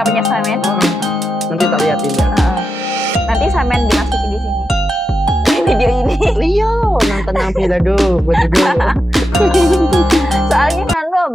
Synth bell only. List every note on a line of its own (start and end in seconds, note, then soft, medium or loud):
0.06 0.24 F5 loud
0.25 0.61 G5 medium
0.64 1.00 G#5 medium
1.02 1.57 G5 medium
1.60 1.78 F5 loud
1.80 2.16 G5 medium
2.19 2.55 G#5 medium
2.57 3.12 G5 medium
3.15 3.33 F5 loud
3.35 3.71 G5 medium
3.74 4.10 G#5 medium
4.12 4.66 G5 medium
4.70 4.88 F5 loud
4.89 5.26 G5 medium
5.28 5.64 G#5 medium
5.67 6.22 G5 medium
9.35 9.53 F5 loud
9.54 9.90 G5 medium
9.93 10.29 G#5 medium
10.31 10.86 G5 medium
10.89 10.93 F5 loud